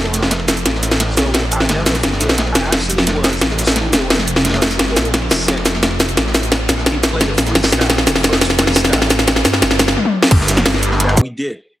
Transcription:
Already playing: F1
0.05 ride
0.14 snare, closed hi-hat, cabasa
0.23 snare, ride
0.31 snare, closed hi-hat, ride, cabasa
0.39 ride
0.48 snare, closed hi-hat, ride, cabasa
0.57 closed hi-hat, cabasa
0.66 A1, snare, closed hi-hat, ride
0.74 snare
0.82 snare, closed hi-hat, ride, cabasa
0.91 snare, closed hi-hat, cabasa
1.00 snare, closed hi-hat, ride
1.17 A#1, snare, closed hi-hat, ride, cabasa
1.26 snare
1.34 snare, closed hi-hat, ride
1.51 A1, closed hi-hat, ride, cabasa
1.60 snare
1.69 G1, snare, closed hi-hat, ride, cabasa
1.77 snare
1.86 A#1, snare, closed hi-hat, ride, cabasa
1.94 snare, closed hi-hat, cabasa
2.03 G1, snare, closed hi-hat, ride
2.12 snare
2.20 A#1, snare, closed hi-hat, ride, cabasa
2.29 snare, closed hi-hat, cabasa
2.38 snare, closed hi-hat, ride
2.47 ride
2.55 F1, snare, closed hi-hat, ride, cabasa
2.64 snare
2.72 snare, closed hi-hat, ride
2.90 closed hi-hat, ride, cabasa
2.98 snare
3.07 snare, closed hi-hat, ride, cabasa
3.16 ride
3.24 snare, closed hi-hat, ride, cabasa
3.33 closed hi-hat, cabasa
3.41 A1, snare, closed hi-hat, ride
3.50 snare
3.59 snare, closed hi-hat, ride, cabasa
3.67 snare, closed hi-hat, cabasa
3.76 snare, closed hi-hat, ride
3.93 F1, snare, closed hi-hat, ride, cabasa
4.10 snare, closed hi-hat, ride
4.18 snare, ride
4.28 closed hi-hat, cabasa
4.36 snare, ride
4.44 snare, closed hi-hat, ride, cabasa
4.49 snare, ride
4.54 snare, ride
4.62 snare, closed hi-hat, ride, cabasa
4.70 snare, closed hi-hat, cabasa
4.79 G1, snare, closed hi-hat, ride
4.88 snare
4.96 A#1, snare, closed hi-hat, ride, cabasa
5.05 closed hi-hat, cabasa
5.14 snare, closed hi-hat, ride
5.22 ride
5.31 F1, snare, closed hi-hat, ride, cabasa
5.39 snare
5.48 snare, closed hi-hat, ride
5.57 ride
5.65 snare, closed hi-hat, cabasa
5.74 snare, ride
5.83 snare, closed hi-hat, ride, cabasa
5.90 ride
6.00 snare, closed hi-hat, ride, cabasa
6.09 closed hi-hat, cabasa
6.17 A1, snare, closed hi-hat, ride
6.26 snare
6.34 snare, closed hi-hat, ride, cabasa
6.43 closed hi-hat, cabasa
6.52 snare, closed hi-hat, ride
6.69 A#1, snare, closed hi-hat, ride, cabasa
6.78 snare
6.86 snare, closed hi-hat, ride
7.03 A1, snare, closed hi-hat, ride, cabasa
7.21 G1, snare, closed hi-hat, ride, cabasa
7.28 snare
7.37 A#1, snare, closed hi-hat, ride, cabasa
7.46 snare, closed hi-hat, cabasa
7.55 G1, snare, closed hi-hat, ride
7.63 snare
7.72 A#1, snare, closed hi-hat, ride, cabasa
7.81 snare, closed hi-hat, cabasa
7.89 snare, closed hi-hat, ride
7.98 snare, ride
8.07 F1, snare, closed hi-hat, ride, cabasa
8.16 snare
8.23 snare, closed hi-hat, ride
8.33 snare
8.41 snare, closed hi-hat, ride, cabasa
8.50 snare
8.58 snare, closed hi-hat, ride, cabasa
8.67 snare, ride
8.76 snare, closed hi-hat, ride, cabasa
8.85 snare, closed hi-hat, cabasa
8.92 A1, snare, closed hi-hat, ride
9.02 snare
9.10 snare, closed hi-hat, ride, cabasa
9.19 snare, closed hi-hat, cabasa
9.27 snare, closed hi-hat, ride
9.36 snare
9.45 G2, snare, closed hi-hat, ride, cabasa
9.53 snare
9.62 G1, snare, closed hi-hat, ride
9.71 snare, ride
9.79 snare, closed hi-hat, ride, cabasa
9.88 snare
9.97 high tom
10.05 high tom
10.22 snare
10.31 G1, kick, closed hi-hat, crash, ride
10.40 snare
10.48 snare, closed hi-hat, ride, cabasa
10.57 snare, cabasa
10.65 G1, snare, closed hi-hat, ride
10.74 snare, ride
10.83 closed hi-hat, ride, cabasa
10.91 snare
11.00 snare, closed hi-hat, ride
11.09 ride
11.17 G1, kick, snare, closed hi-hat, cabasa

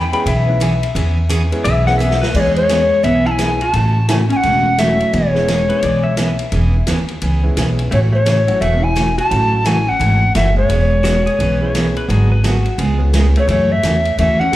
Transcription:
Already playing: E2 G5 B5
0.12 G#3 B3 C#4 E4 G#4 G5 B5, ride
0.26 B1 E3 B3 C#4 G#4 E5, ride
0.47 G#3 B3 C#4 E4 G#4
0.60 E3 B3 C#4 G#4, hi-hat pedal, ride
0.83 ride
0.95 E2 E3 B3 C#4 G#4, ride
1.29 E3 B3 C#4 G#4, hi-hat pedal, ride
1.52 G#3 B3 C#4 E4 G#4, ride
1.64 B1 E3 B3 C#4 G#4 E5, ride
1.87 G#3 B3 C#4 E4 G#4 F#5, snare
1.98 E3 B3 C#4 G#4 E5, hi-hat pedal
2.11 snare
2.21 B4, snare
2.34 E2 E3 G#3 B3 C#4 G#4 D5, kick, crash
2.40 C#5
2.56 G#3 C#5, ride
2.69 E3 B3 C#4 G#4, snare, hi-hat pedal, ride
3.03 B1 E3 B3 C#4 G#4 E5, ride
3.26 E4 A5
3.31 G#5
3.38 E3 G#3 B3 C#4 E4 G#4, snare, hi-hat pedal, ride
3.61 F#4 A5, ride
3.73 A1 C#3 E3 A3 C#4 F#4, ride
4.09 C#3 E3 A3 C#4 E4 F#4 G#5, snare, hi-hat pedal, ride
4.30 C#4 G#5, ride
4.37 F#5
4.43 E1 C#3 E3 A3 C#4 F#4, ride
4.77 C#3 E3 F#3 A3 C#4 E4 F#4 E5, snare, hi-hat pedal, ride
5.00 ride
5.13 E1 E3 G#3 B3 C#4 G#4 C#5, ride
5.34 G#3 B3 C#4 E4 G#4, snare
5.48 E3 B3 C#4 G#4, snare, hi-hat pedal, ride
5.68 G#3 B3 C#4 E4 G#4 B4, ride
5.83 B1 E3 B3 C#4 G#4 D5, ride
6.04 E5
6.17 E3 B3 C#4 G#4 E5, snare, hi-hat pedal, ride
6.39 ride
6.52 E1 E3 B3 C#4 G#4, ride
6.87 D#2 E3 B3 C#4 G#4, snare, hi-hat pedal, ride
7.08 ride
7.22 C#2 E3 B3 C#4 G#4, ride
7.42 G#3 B3 C#4 E4 G#4
7.57 B1 E3 B3 C#4 G#4, snare, hi-hat pedal, ride
7.79 ride
7.91 A1 C#3 E3 A3 C#4 F#4 C#5, ride
8.13 A3 C#5
8.26 C#3 E3 A3 C#4 F#4, snare, hi-hat pedal, ride
8.47 F#3 A3 C#4 E4 F#4, ride
8.61 E1 C#3 E3 A3 C#4 F#4 E5, ride
8.81 E4 G#5
8.95 C#3 E3 A3 C#4 F#4, snare, hi-hat pedal, ride
9.18 F#4 A5, ride
9.30 A1 C#3 E3 F#3 A3 C#4 E4 F#4, ride
9.64 C#3 E3 A3 C#4 E4 F#4 G#5, snare, hi-hat pedal, ride
9.87 C#4 F#5
10.00 G#1 C#3 E3 A3 C#4 F#4, ride
10.35 F#1 C#3 E3 A3 C#4 F#4 E5, snare, hi-hat pedal, ride
10.57 G#3 C#5
10.69 E1 E3 B3 C#4 G#4, ride
11.03 E3 B3 C#4 F#4 G#4, snare, hi-hat pedal, ride
11.26 G#4, ride
11.38 B1 E3 B3 C#4 G#4 B4, ride
11.61 G#3 B3 C#4 E4 G#4 C#5
11.75 E3 B3 C#4 G#4, snare, hi-hat pedal, ride
11.96 B4, ride
12.08 G#1 D3 F#3 G#3 B3 D4 F#4 G#4, ride
12.32 B4
12.44 D3 F#3 B3 F#4 G#4, snare, hi-hat pedal, ride
12.66 ride
12.78 C#2 C#3 G#3 B3 F4 G#4, ride
12.98 G#3 B3 C#4 F4 G#4
13.13 C#3 G#3 B3 F4 G#4, snare, hi-hat pedal, ride
13.36 A3 C#5, ride
13.48 F#2 C#3 E3 A3 C#4 F#4 C#5, ride
13.72 A3 E5
13.83 E2 C#3 E3 A3 C#4 F#4, snare, hi-hat pedal, ride
14.05 ride
14.18 D#2 C#3 E3 A3 C#4 F#4 E5, ride
14.40 C#4 F#5
14.51 A3 C#4 E4 F#4 A4

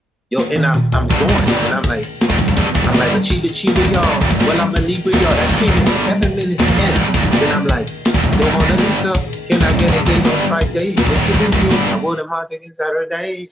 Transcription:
0.38 snare
0.56 high tom
0.74 mid tom
0.92 floor tom
1.10 C1 C2 G2, kick, ride
1.20 muted distorted electric guitar stroke, muted picked electric bass stroke
1.29 D#1 D#2 A#2, kick, ride
1.38 C1 C2 G2, kick
1.47 G1 G2 D3 G3, snare, ride
1.66 ride
1.84 kick, ride
2.03 ride
2.21 snare, ride
2.30 D#1 D#2 A#2, kick
2.38 C1 C2 G2, kick, ride
2.48 C1 C2 G2, kick
2.56 C1 C2 G2, kick, ride
2.66 muted picked electric bass stroke, muted distorted electric guitar stroke
2.75 D#1 D#2 A#2, kick, ride
2.84 C1 C2 G2, kick
2.93 G1 G2 D3 G3, snare, ride
3.12 ride
3.30 kick, ride
3.48 ride
3.67 snare, ride
3.76 D#1 D#2 A#2, kick
3.85 C1 C2 G2, kick, ride
3.94 C1 C2 G2, kick, snare
4.03 C1 C2 G2, kick, ride
4.12 muted distorted electric guitar stroke, muted picked electric bass stroke
4.21 D#1 D#2 A#2, kick, ride
4.30 C1 C2 G2, kick
4.40 G1 G2 D3 G3, snare, ride
4.58 ride
4.76 kick, ride
4.95 ride
5.05 snare
5.13 D#1 D#2 A#2, snare, ride
5.22 A#1 A#2 F3, kick
5.31 D#1 D#2 A#2 D#3, kick, ride
5.48 C1 C2 G2, kick, ride
5.59 muted distorted electric guitar stroke, muted picked electric bass stroke
5.67 D#1 D#2 A#2, kick, ride
5.77 C1 C2 G2, kick
5.86 G1 G2 D3 G3, snare, ride
6.04 ride
6.22 kick, ride
6.41 ride
6.58 D#1 D#2 A#2, snare, ride
6.68 A#1 A#2 F3, kick
6.77 D#1 D#2 A#2 D#3, kick, ride
6.88 snare
6.96 C1 C2 G2, kick, crash
7.05 muted distorted electric guitar stroke, muted picked electric bass stroke
7.14 D#1 D#2 A#2, kick, ride
7.23 C1 C2 G2, kick
7.32 G1 G2 D3 G3, snare, ride
7.51 ride
7.69 kick, ride
7.87 ride
8.05 snare, ride
8.14 D#1 D#2 A#2, kick
8.23 C1 C2 G2, kick, ride
8.32 C1 C2 G2, kick
8.42 C1 C2 G2, kick, ride
8.51 muted distorted electric guitar stroke, muted picked electric bass stroke
8.60 D#1 D#2 A#2, kick, ride
8.69 C1 C2 G2, kick
8.78 G1 G2 D3 G3, snare, ride
8.96 ride
9.14 kick, ride
9.33 ride
9.51 snare, ride
9.60 D#1 D#2 A#2, kick
9.70 C1 C2 G2, kick, ride
9.79 C1 C2 G2, kick
9.88 C1 C2 G2, kick, ride
9.97 muted distorted electric guitar stroke, muted picked electric bass stroke
10.06 D#1 D#2 A#2, kick, ride
10.15 C1 C2 G2, kick
10.23 G1 G2 D3 G3, snare, ride
10.43 ride
10.61 kick, ride
10.79 ride
10.97 D#1 D#2 A#2, snare, ride
11.05 A#1 A#2 F3, kick
11.15 D#1 D#2 A#2 D#3, kick, ride
11.33 C1 C2 G2, kick, ride
11.43 muted distorted electric guitar stroke, muted picked electric bass stroke
11.52 D#1 D#2 A#2, kick, ride
11.61 C1 C2 G2, kick
11.70 G1 G2 D3 G3, snare, ride
11.89 ride

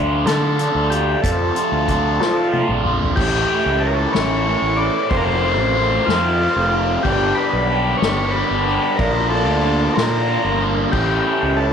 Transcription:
Already playing: D2 D3 A3 D4 F4 A4 D5 F5 D6
0.25 D3 A3 D4 F4 A4, snare, closed hi-hat
0.58 D3 A3 D4 F4, closed hi-hat
0.75 D2
0.90 A3 D4 F4 G4, closed hi-hat
1.22 F2 C3 F3 A3 A4 F5 C6, kick, closed hi-hat
1.26 C4 F4
1.55 F3 A3 C4 F4, closed hi-hat
1.72 D2
1.88 F3 A3 C4 F4, kick, closed hi-hat
2.19 F3 A3 C4 F4, snare
2.51 F3 A3 C4 F4, high tom
2.69 A#1, mid tom
2.83 F3 A3 C4 F4, mid tom
3.01 floor tom
3.15 A1 A2 E3 A3 C#4 E4 G4 A4 E5 C#6, kick, crash
3.48 A3 C#4 E4, ride
3.66 C#2
3.79 E3 A3 C#4 A4, ride
3.84 E4 A#4
3.95 A4
4.13 A1 A3 C#4 E4 C#5, snare, ride
4.46 E3 A3 C#4 E4, ride
4.62 A1
4.76 C#4 E4 D5, ride
4.82 A3
5.09 F1 F2 C3 F3 A3 C4 F4 C5 F5 C6, kick, ride
5.17 A#4
5.24 C5
5.42 F3 A3 C4 F4, ride
5.58 A1
5.74 F3 A3 C4 F4, ride
6.06 F2 A3 C4 F4, snare, ride
6.10 F3
6.40 F3 A3 C4 F4, ride
6.56 F1
6.72 F3 A3 C4 F4, ride
7.03 G1 G2 D3 G3 B3 D4 G4 B4 G5, kick, crash
7.35 G3 B3 D4 G4 B4, ride
7.53 B1
7.68 G3 B3 D4 G4, ride
7.98 G4 C#5
8.02 G1 G3 B3 D4, snare, ride
8.31 G3 B3 B4, ride
8.36 D4 G4
8.51 G1
8.66 G3 B3 D4 G4, ride
8.96 A#1 A#2 D3 A#3 A#4 F5, kick, ride
9.00 D4 F4
9.30 D4 F4 A4, ride
9.34 A#3
9.48 D2
9.62 D3 A#3 D4 F4, ride
9.94 A#2 D4 F4 A#4, snare, ride
9.98 A#3
10.27 D3 A#3 D4 F4, ride
10.44 G1
10.61 A#3 D4 F4, ride
10.91 A1 A2 E3 A3 G4 A4 E5 A5 C#6, kick, crash
10.96 C#4 E4
11.25 C#4 E4, ride
11.30 A3
11.43 C#2
11.57 E3 A3 C#4 A4, ride
11.61 E4

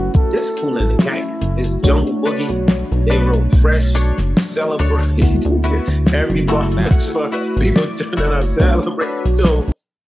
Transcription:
Already playing: A3 C#4 E4 F#4
0.14 A4, kick, closed hi-hat
0.38 closed hi-hat
0.57 closed hi-hat
0.79 A1, closed hi-hat
0.99 E4, snare, closed hi-hat
1.23 closed hi-hat
1.41 F#1, closed hi-hat
1.64 closed hi-hat
1.83 B1 A3 D4 F#4 C#5, kick, closed hi-hat
2.07 closed hi-hat
2.26 D4 A4 B4, closed hi-hat
2.49 B1, closed hi-hat
2.68 snare, closed hi-hat
2.92 B1, closed hi-hat
3.10 D4 A4 B4, closed hi-hat
3.34 closed hi-hat
3.53 B1, kick, closed hi-hat
3.76 closed hi-hat
3.95 D4 A4 C#5, closed hi-hat
4.18 F#1, snare, closed hi-hat
4.37 snare, closed hi-hat
4.60 closed hi-hat
4.79 D2 D4 A4 C#5, closed hi-hat
5.03 closed hi-hat
5.20 A3 B3 E4 F#4, kick, closed hi-hat
5.45 D2, closed hi-hat
5.64 E4 F#4 B4, closed hi-hat
5.88 D2, closed hi-hat
6.06 snare, closed hi-hat
6.30 F#1, closed hi-hat
6.47 A3 E4 F#4 A4 A5, closed hi-hat
6.72 closed hi-hat
6.91 F#5, kick, closed hi-hat
7.14 closed hi-hat
7.32 E4 F#4 B4 E5, closed hi-hat
7.57 A1, closed hi-hat
7.76 D5, snare, closed hi-hat
7.99 closed hi-hat
8.17 F#1 E4 F#4 A4 C#5, closed hi-hat
8.41 closed hi-hat
8.59 B1 A3 D4 F#4 C#5, kick, closed hi-hat
8.83 closed hi-hat
9.01 D4 A4 B4, closed hi-hat
9.26 B1, closed hi-hat
9.45 snare, closed hi-hat
9.68 B1, closed hi-hat

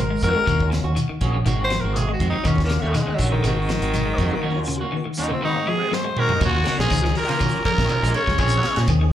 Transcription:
Already playing: G#1
0.00 A#4
0.10 G#3
0.22 F2 D#3 G#3 A#3 C4 F#4 A#4, kick, closed hi-hat, shekere
0.35 G#3
0.46 D#2 D#3 A#3 C#4 F#4, kick, closed hi-hat, shekere
0.60 F#3 C#4 F4, kick
0.71 C#3, snare, closed hi-hat, shekere
0.84 D#2 F#4, muted clean electric guitar stroke
0.96 D#3, closed hi-hat, shekere
1.09 D#3, muted fingered electric bass stroke
1.21 A#1 F#3 A#3 C#4 F#4 G#4, kick, closed hi-hat, shekere
1.34 muted clean electric guitar stroke
1.46 G#1 D#3 G#3 F#4, muted clean electric guitar stroke, closed hi-hat, shekere
1.60 G#3 A#3 C4 F#4
1.64 C5
1.70 F3, snare, closed hi-hat, shekere
1.80 G#1 A#4
1.84 G#3 C4 F#4
1.96 A#3 C4 F#4 G#4, closed hi-hat, shekere
2.09 G#3
2.13 F#4
2.20 F2 D#3 G#3 C4, kick, closed hi-hat, shekere
2.29 C4 D#4 F#4
2.33 F#3
2.43 D#2 D#3 F#3 A#3 C#4 F4 F#4, kick, closed hi-hat, shekere
2.58 kick, snare
2.64 A#3
2.70 C#3, snare, closed hi-hat, shekere
2.81 D#2 A3 A#3 C#4 F#4
2.94 D#3 G#3, snare, closed hi-hat, shekere
3.07 D#3, muted fingered electric bass stroke
3.15 D#3 F#3, closed hi-hat
3.19 A#1 F#3 C#4 F4 F#4, kick, shekere
3.31 C#3 D#3
3.44 G#1 D#3 C4 F#4, muted clean electric guitar stroke, closed hi-hat, shekere
3.57 G#3 C4 F#4
3.69 F3, snare, closed hi-hat, shekere
3.81 G#1 G#3 C4 F#4, closed hi-hat
3.94 F#3, closed hi-hat, shekere
4.06 G#3
4.18 F2 D#3 G#3 A#3 C4 F#4, kick, closed hi-hat, shekere
4.31 F#3
4.43 D#3 A#3 C#4 F#4
4.56 D#2 F#3 C#4 F4
4.68 C#3
4.81 A#3 C#4 F#4
4.92 D#3
5.05 D#3
5.17 D#2 D#3 F#3 A#3 C#4 D#4 F4 F#4
5.30 C#3 C4
5.42 D#3 G#3 C4 D#4 F#4
5.55 G#2 G#3 A#3 C4 F#4
5.67 F3 G#4
5.81 G#3 C4
5.91 G#2 F#3 A#3 C4 F#4 C5, snare
6.04 G#3
6.17 F#2 D#3 G#3 C4 F#4 A#4, mid tom
6.21 F#4
6.29 F#3 C4 F#4, floor tom
6.33 D#2 D#4
6.41 D#2 F#2 D#3 F#3 A#3 C#4 F4, muted clean electric guitar stroke, kick, crash, shekere
6.45 F#4
6.66 C#3, snare, ride bell, shekere
6.79 A#1 G#2 A#3 C#4 F4 G#4, snare
6.90 C#2 D#3 F#3 C#4 G#4, kick, ride bell, shekere
7.04 D#3, snare
7.15 A#2 A#4, open hi-hat, shekere
7.29 C#3 A#3 F4, snare, ride bell
7.40 D#3 F#3 C#4 F#4, kick, ride bell, shekere
7.65 A#2 F3 A#4, kick, ride bell, shekere
7.78 A#1 A#3 C#4 F4, kick, snare
7.89 F#3 C#4 D#4, muted clean electric guitar stroke, ride bell, shekere
8.02 A#1 G#3 A#3 C#4 F4
8.14 C#3 C#5, ride bell, shekere
8.27 C#2 F#3, kick, snare
8.38 A#1 C#3 F3 C4 C#4 G#4 C#5, muted clean electric guitar stroke, kick, ride bell, shekere
8.63 muted clean electric guitar stroke, snare, ride bell, shekere
8.76 A#2 C4 C#4 G#4, snare, ride bell
8.88 D#2 D#3 C4 C#4 G#4, kick, ride bell, shekere
9.01 D#3

